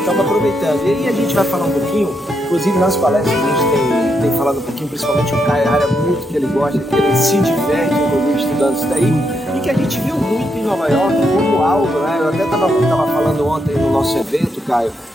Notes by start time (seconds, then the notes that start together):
Already playing: B3 D#4 B4
0.09 G4
0.27 A4
0.39 A2 C#4
0.69 C#4
0.86 E3
1.16 C#4
1.33 E3 C#4
1.63 C#4
1.82 E3 C#5
2.29 E2 G#4
2.57 B4
2.76 F#2
3.07 G#2
3.24 A2 E3 A3 G4 B4
3.42 G4 B4
3.54 A3
3.58 C#4 A4
3.73 E3 A4
3.90 E4
4.02 C#4
4.20 B2 B3
4.68 B3
4.99 A4 D5
5.17 B2 A4
5.33 D5
5.46 B3 A4
5.64 B3 D5
5.80 B4
6.13 E2
6.43 D4
6.60 E3
6.91 D4 G4
7.10 B2 D4
7.38 B3
7.43 E4
7.57 E3 D4
7.73 D4
7.91 D4
8.04 E2 B3
8.34 B3
8.52 E3
8.82 B3
9.00 B2 B3
9.29 B3
9.46 F#2
9.74 G#2
9.92 A2 E4
10.21 A4
10.41 E3
10.70 E4
10.88 E3 C#4
11.09 E4
11.18 C#4
11.22 F#4
11.38 G2 A4
11.65 F#2
11.84 E2 E3 D4 E4
12.32 E3 B4
12.52 G#4
12.61 E4
12.68 F#4
12.79 B2 E4
13.07 D4
13.25 E3
13.75 A2 E4
14.05 A4